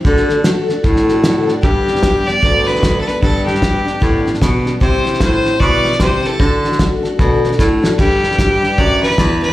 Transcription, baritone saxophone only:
X:1
M:4/4
L:1/8
Q:"Swing" 1/4=151
K:G
V:1 name="Baritone saxophone" clef=bass
D,3 z A,,4 | G,,4 D,,4 | G,,4 A,,2 B,,2 | C,2 A,,2 B,,2 C,2 |
D,3 z B,,2 A,,2 | G,,2 G,,2 F,,2 E,,2 |]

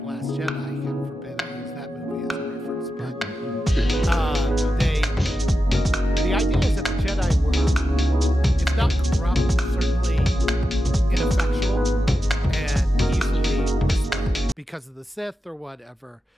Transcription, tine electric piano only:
X:1
M:4/4
L:1/16
Q:"Swing 16ths" 1/4=132
K:G#m
V:1 name="Tine electric piano"
z2 [C,B,DEG]4- [C,B,DEG] [C,B,DEG]2 z6 z | z2 [A,C^EG]4- [A,CEG] [A,CEG]2 z6 z | z2 [B,DGB]4- [B,DGB] [B,DGB]2 z6 z | z2 [A,CFA]4- [A,CFA] [A,CFA]2 z6 z |
z2 [B,DEG]4- [B,DEG] [B,DEG]2 z6 z | z2 [A,C^EG]4- [A,CEG] z4 [A,CEG]4- [A,CEG] | z2 [B,DGB]4- [B,DGB] [B,DGB]2 z6 z | z2 [A,CFA]4- [A,CFA] [A,CFA]2 z6 z |]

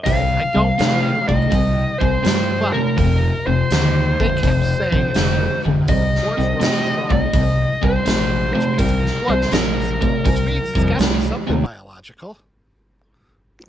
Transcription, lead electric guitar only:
X:1
M:4/4
L:1/8
Q:"Swing" 1/4=82
K:Cm
V:1 name="Lead electric guitar"
f3 e2 c2 B | B c6 z | e3 e2 c2 c | B c B4 z2 |]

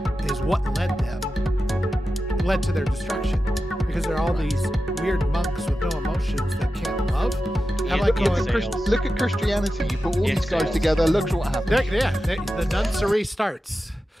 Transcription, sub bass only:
X:1
M:4/4
L:1/16
Q:"Swing 16ths" 1/4=128
K:F#m
V:1 name="Sub bass" clef=bass
F,,, z2 F,,, z2 F,, z F,,,2 z F,,,2 z F,, z | F,,, z2 F,,, z2 F,, z F,,,2 z F,,,2 z F,,, z | F,,, z2 F,,, z2 F,, z F,,,2 z F,,,2 z F,,, z | F,,, z2 F,,, z2 F,, z F,,,2 z F,,,2 z F,,, z |
F,,, z2 F,,, z2 F,, z F,,,2 z F,,,2 z F,, z | F,,, z2 F,,, z2 F,, z F,,,2 z F,,,2 z F,,, z | F,,, z2 F,,, z2 F,, z F,,,2 z F,,,2 z F,,, z |]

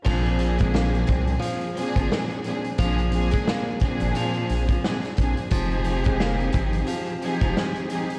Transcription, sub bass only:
X:1
M:4/4
L:1/16
Q:"Swing 16ths" 1/4=88
K:Bbmix
V:1 name="Sub bass" clef=bass
B,,,6 C,,2 z3 A,,, z4 | B,,,4 z3 A,,, z2 B,,,2 z2 B,,, z | F,,,6 A,,,2 z3 F,,, z4 |]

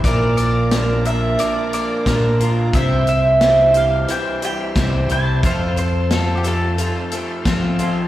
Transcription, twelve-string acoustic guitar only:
X:1
M:4/4
L:1/8
Q:1/4=89
K:C
V:1 name="Twelve-string acoustic guitar"
[_B,,D,F,_B,D_B] [F,B,DB] [B,,D,F,B,DB] [F,B,DB] [F,B,DB] [F,B,DB] [B,,D,F,B,DB] [F,B,DB] | [C,G,CEc] [CEc] [C,G,CEc] [Cc] [G,CEc] [CEc] [C,G,CEc] [CEc] | [F,CFA] [CFA] [F,CFA] [CFA] [F,CFA] [CFA] [F,CFA] [CFA] |]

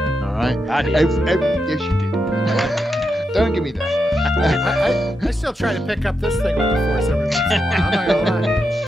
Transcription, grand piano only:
X:1
M:4/4
L:1/8
Q:"Swing" 1/4=162
K:Cdor
V:1 name="Grand piano"
z2 [B,EAd]3 [F,B,EA]3 | z3 [G,CFB]3 z2 | z2 [F,B,EA] z4 [G,CFA] | z2 [G,CFB] z3 [G,CFB] z |
z3 [A,DGc]3 z2 | z3 [F,EAB]3 z2 |]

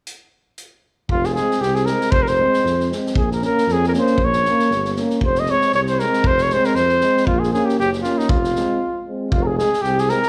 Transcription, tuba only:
X:1
M:2/4
L:1/8
Q:"Swing 16ths" 1/4=117
K:Fm
V:1 name="Tuba" clef=bass
z4 | F,,,2 C,,2 | F,,,2 F,,2 | B,,,2 F,,2 |
B,,,2 G,,,2 | F,,,2 C,,2 | F,,,2 F,,2 | B,,,2 _G,,,2 |
F,,,2 z2 | F,,,2 C,,2 |]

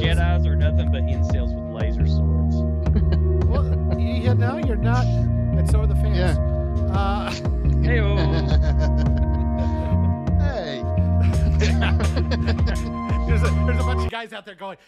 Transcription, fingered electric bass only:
X:1
M:4/4
L:1/16
Q:"Swing 16ths" 1/4=85
K:Ebdor
V:1 name="Fingered electric bass" clef=bass
E,,8 z3 E,,4- E,, | E,,8 A,, z2 B,,,4 E,, | D,,8 z3 D,,4- D,, | D,,8 F,, z F,, z3 F,,2 |
E,,8 z3 E,,4- E,, |]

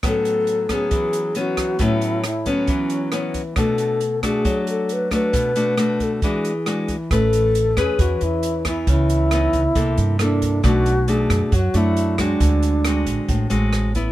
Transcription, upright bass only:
X:1
M:4/4
L:1/16
Q:1/4=136
K:A
V:1 name="Upright bass" clef=bass
z16 | z16 | z16 | z16 |
A,,,6 E,, z E,,2 E,,6 | C,,6 C,, z =C,,2 =G,,6 | B,,,6 F,, z F,,2 F,,6 | D,,6 A,,, z A,,,2 A,,,6 |]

